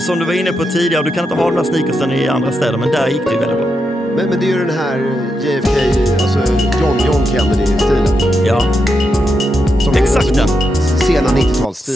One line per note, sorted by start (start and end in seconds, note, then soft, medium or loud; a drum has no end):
0.00 1.32 C#3 medium
0.00 3.47 F#3 medium
0.00 1.33 G#3 medium
0.00 1.32 A#3 medium
0.00 1.33 C#4 medium
0.00 3.47 D#4 medium
0.00 1.33 F4 medium
0.00 1.34 F#4 medium
0.00 0.79 G#4 medium
0.00 1.32 G#4 medium
0.00 1.34 A#4 medium
0.00 5.66 G#6 medium
0.00 shaker medium
0.17 shaker soft
0.30 shaker soft
0.57 shaker medium
0.70 shaker soft
0.83 shaker soft
1.10 shaker medium
1.24 shaker soft
1.34 5.61 C#3 medium
1.34 3.46 B3 medium
1.34 3.48 B3 medium
1.34 3.47 C#4 medium
1.34 3.47 D#4 medium
1.34 3.48 F#4 medium
1.34 5.61 A#4 medium
1.34 3.48 A#4 medium
1.38 1.92 G#4 medium
1.64 shaker medium
1.77 shaker soft
1.91 2.44 F#4 medium
1.91 shaker soft
2.17 shaker medium
2.31 shaker soft
2.44 2.86 F#4 medium
2.44 shaker soft
2.71 shaker medium
2.85 2.98 A#4 medium
2.85 shaker soft
2.99 3.25 B4 medium
3.24 5.09 C#5 medium
3.24 shaker medium
3.38 shaker soft
3.49 5.63 G#3 medium
3.49 5.61 A#3 medium
3.49 5.63 A#3 medium
3.49 5.61 C#4 medium
3.49 5.63 F4 medium
3.49 5.62 F4 medium
3.49 5.62 G#4 medium
3.49 5.63 A#4 medium
3.49 shaker soft
3.78 shaker medium
3.92 shaker soft
4.05 shaker soft
4.31 shaker medium
4.45 shaker soft
4.58 shaker soft
4.85 shaker medium
4.99 shaker soft
5.12 shaker soft
5.39 shaker medium
5.53 shaker soft
5.64 5.99 F#1 loud
5.64 11.65 C#3 medium
5.64 11.65 F#3 medium
5.64 6.95 G#3 medium
5.64 9.89 G#3 medium
5.64 6.95 C#4 medium
5.64 6.96 F#4 medium
5.64 6.19 G#4 loud
5.64 11.65 A#4 medium
5.64 6.97 A#4 medium
5.64 9.89 F5 medium
5.64 6.96 F5 medium
5.64 kick loud
5.64 open hi-hat medium
5.64 crash medium
5.64 shaker soft
5.79 claves medium
5.92 kick loud
5.92 shaker medium
6.06 6.40 F#2 medium
6.06 open hi-hat soft
6.06 shaker soft
6.19 6.69 F#4 medium
6.19 open hi-hat medium
6.19 claves medium
6.19 shaker soft
6.45 6.74 A#1 medium
6.45 shaker medium
6.59 open hi-hat soft
6.59 claves medium
6.59 shaker soft
6.72 6.92 C#2 medium
6.72 7.49 F#4 loud
6.72 finger snap medium
6.72 open hi-hat medium
6.72 shaker soft
6.99 7.09 C#2 loud
6.99 7.10 G#3 medium
6.99 7.10 C#4 medium
6.99 7.10 F4 medium
6.99 7.10 F#4 medium
6.99 7.11 G#4 loud
6.99 claves medium
6.99 shaker medium
7.12 7.22 C#2 loud
7.12 kick loud
7.12 open hi-hat soft
7.12 shaker soft
7.26 open hi-hat medium
7.26 shaker soft
7.39 7.49 C#2 loud
7.39 open hi-hat soft
7.39 claves medium
7.53 7.62 A#1 medium
7.53 kick medium
7.53 shaker medium
7.66 7.76 F#1 medium
7.66 open hi-hat soft
7.66 shaker soft
7.78 8.14 F#1 medium
7.78 9.09 G#3 medium
7.78 9.10 C#4 medium
7.78 9.10 F4 medium
7.78 9.10 F#4 medium
7.78 8.22 G#4 loud
7.78 9.11 A#4 medium
7.78 open hi-hat medium
7.78 claves medium
7.78 shaker soft
8.06 kick loud
8.06 shaker medium
8.20 8.54 F#2 medium
8.20 8.61 A#4 loud
8.20 open hi-hat soft
8.20 claves medium
8.20 shaker soft
8.33 open hi-hat medium
8.33 shaker soft
8.59 8.88 A#1 medium
8.59 8.88 F#4 medium
8.59 claves medium
8.59 shaker medium
8.73 open hi-hat soft
8.73 shaker soft
8.86 9.06 C#2 medium
8.86 9.37 G#4 medium
8.86 finger snap medium
8.86 open hi-hat medium
8.86 shaker soft
9.00 claves medium
9.13 9.23 C#2 medium
9.13 9.24 G#3 medium
9.13 9.24 C#4 medium
9.13 9.24 F4 medium
9.13 9.25 F#4 medium
9.13 9.25 G#4 medium
9.13 kick medium
9.13 shaker medium
9.27 9.36 C#2 medium
9.27 open hi-hat soft
9.27 shaker soft
9.40 open hi-hat medium
9.40 claves medium
9.40 shaker soft
9.54 9.63 C#2 loud
9.54 open hi-hat soft
9.67 9.76 A#1 medium
9.67 kick loud
9.67 shaker medium
9.80 9.90 F#1 medium
9.80 open hi-hat soft
9.80 claves medium
9.80 shaker soft
9.92 10.28 B1 medium
9.92 11.24 B3 medium
9.92 11.65 B3 medium
9.92 11.24 C#4 medium
9.92 11.24 D#4 medium
9.92 11.65 D#4 medium
9.92 11.25 F#4 medium
9.92 10.38 G#4 medium
9.92 11.25 A#4 medium
9.92 kick loud
9.92 open hi-hat soft
9.92 shaker soft
10.20 kick loud
10.20 claves medium
10.20 shaker medium
10.34 10.68 F#1 medium
10.34 10.48 F#4 medium
10.34 open hi-hat soft
10.34 shaker soft
10.47 10.98 F#4 medium
10.47 open hi-hat medium
10.47 shaker soft
10.61 claves medium
10.74 11.02 D#2 medium
10.74 shaker medium
10.87 open hi-hat soft
10.87 shaker soft
11.01 11.20 F#1 medium
11.01 11.65 F#4 medium
11.01 finger snap medium
11.01 open hi-hat soft
11.01 claves medium
11.01 shaker soft
11.27 11.37 F#1 loud
11.27 11.38 B3 medium
11.27 11.38 C#4 medium
11.27 11.38 D#4 medium
11.27 11.39 F#4 medium
11.27 11.39 G#4 loud
11.27 shaker medium
11.41 11.51 F#1 medium
11.41 kick loud
11.41 open hi-hat soft
11.41 claves medium
11.41 shaker soft
11.54 open hi-hat medium
11.54 shaker soft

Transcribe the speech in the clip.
som du var inne på tidigare, du kan inte ha de där sneakersen i andra städer, men där gick det ju väldigt bra. Men, men det är ju den här JFK, alltså John John Kennedy-stilen. Ja, Som Exakt alltså, den. ni- Sena 90-talsstilen.